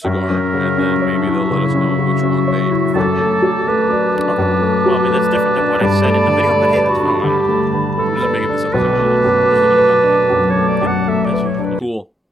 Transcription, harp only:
\new Staff \with { instrumentName = "Harp" } { \time 4/4 \key fis \phrygian \tempo 4 = 83 \tuplet 3/2 { fis,8 fis8 cis''8 fis'8 e''8 fis'8 cis8 fis8 cis''8 fis'8 e''8 fis'8 } | \tuplet 3/2 { fis,8 a8 d''8 a'8 d''8 a'8 fis,8 a8 d''8 a'8 d''8 a'8 } | \tuplet 3/2 { g,8 a8 b'8 a'8 d''8 a'8 d8 a8 b'8 a'8 d''8 a'8 } | \tuplet 3/2 { b,8 a8 b'8 a'4 a'8 fis8 a8 b'8 a'8 d''8 a'8 } | }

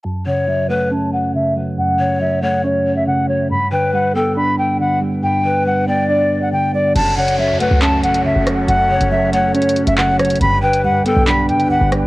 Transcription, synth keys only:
\new Staff \with { instrumentName = "Synth keys" } { \clef bass \time 4/4 \key fis \phrygian \tempo 4 = 139 fis,8 cis8 fis8 a8 cis'4 cis8 fis8 | fis,8 cis8 fis8 a8 cis'4 cis8 fis8 | g,8 d8 g8 b8 d'4 d8 g8 | g,8 d8 g8 b8 d'4 d8 g8 |
fis,8 cis8 fis8 a8 cis'4 cis8 fis8 | fis,8 cis8 fis8 a8 cis'4 cis8 fis8 | g,8 d8 g8 b8 d'4 d8 g8 | }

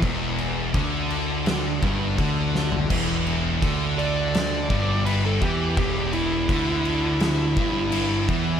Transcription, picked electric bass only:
\new Staff \with { instrumentName = "Picked electric bass" } { \clef bass \time 4/4 \key e \minor \tempo 4 = 84 e,,4 d,4. g,,8 d,4 | e,,4 d,4. g,,4 e,8 | e,,4 d,4. g,,4 e,8 | }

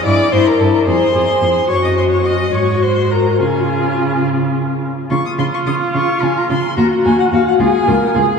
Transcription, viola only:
\new Staff \with { instrumentName = "Viola" } { \time 6/8 \key des \major \tempo 4. = 72 e'8 e'8 e'8 aes'8 aes'8 aes'8 | ges'4. ges'4. | f'2~ f'8 r8 | f'2. |
ges'4. aes'8 bes'8 aes'8 | }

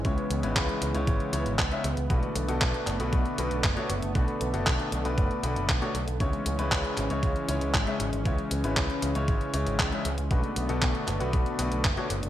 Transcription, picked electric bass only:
\new Staff \with { instrumentName = "Picked electric bass" } { \clef bass \time 4/4 \key cis \phrygian \tempo 4 = 117 cis,16 r16 cis,16 gis,,16 cis,16 r16 cis,16 cis,16 gis,,16 r16 cis,16 gis,,16 cis,16 r16 cis,16 cis,16 | b,,16 r16 b,,16 b,,16 b,,16 r16 fis,,16 b,,16 b,,16 r16 b,,16 b,,16 fis,,16 r16 fis,,16 fis,,16 | b,,16 r16 b,,16 fis,,16 b,,16 r16 b,,16 b,,16 fis,,16 r16 b,,16 fis,,16 b,,16 r16 b,,16 b,,16 | cis,16 r16 cis,16 cis,16 cis,16 r16 gis,,16 cis,16 cis,16 r16 cis,16 cis,16 gis,,16 r16 gis,,16 gis,,16 |
cis,16 r16 cis,16 gis,,16 cis,16 r16 cis,16 cis,16 gis,,16 r16 cis,16 gis,,16 cis,16 r16 cis,16 cis,16 | b,,16 r16 b,,16 b,,16 b,,16 r16 fis,,16 b,,16 b,,16 r16 b,,16 b,,16 fis,,16 r16 fis,,16 fis,,16 | }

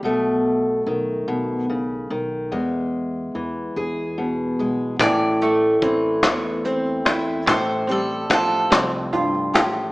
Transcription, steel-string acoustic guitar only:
\new Staff \with { instrumentName = "Steel-string acoustic guitar" } { \clef bass \time 6/8 \key a \minor \tempo 4. = 48 << { a2. | gis4. gis'4 gis8 | r8 a4. c'8 e'8 | r8 g2~ g8 | } \\ { b,4 dis8 b,8 cis8 dis8 | e,4 e4 b,4 | a,4 e8 e,4. | a,4 f8 f,8 g,8 a,8 | } >> }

